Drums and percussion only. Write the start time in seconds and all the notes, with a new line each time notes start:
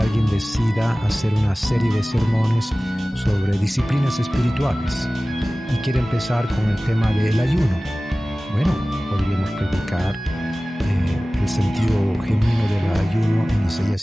0.01 kick, snare
0.27 closed hi-hat
0.55 kick
0.81 closed hi-hat
1.09 kick, snare
1.36 closed hi-hat
1.63 kick
1.91 closed hi-hat
2.18 kick, snare
2.44 closed hi-hat
2.71 kick
2.98 closed hi-hat
3.26 kick, snare
3.52 closed hi-hat
3.80 kick
4.07 closed hi-hat
4.34 kick, snare
4.61 closed hi-hat
4.88 kick
5.15 closed hi-hat
5.42 kick, snare
5.69 closed hi-hat
5.96 kick
6.23 closed hi-hat
6.50 kick, snare
6.77 closed hi-hat
7.04 kick
7.31 closed hi-hat
7.58 kick, snare
7.85 closed hi-hat
8.12 kick
8.38 closed hi-hat
8.65 kick, snare
8.92 closed hi-hat
9.19 kick
9.46 closed hi-hat
9.73 kick, snare
9.99 closed hi-hat
10.26 kick
10.53 closed hi-hat
10.80 kick, snare
11.07 closed hi-hat
11.34 kick
11.61 closed hi-hat
11.88 kick, snare
12.15 mid tom
12.28 floor tom
12.42 kick, crash
12.68 closed hi-hat
12.95 kick, snare, closed hi-hat
13.23 closed hi-hat
13.49 kick, closed hi-hat
13.76 closed hi-hat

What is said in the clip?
alguien decida hacer una serie de sermones sobre disciplinas espirituales y quiere empezar con el tema del ayuno. Bueno, podríamos predicar eh, el sentido genuino del ayuno en Isaías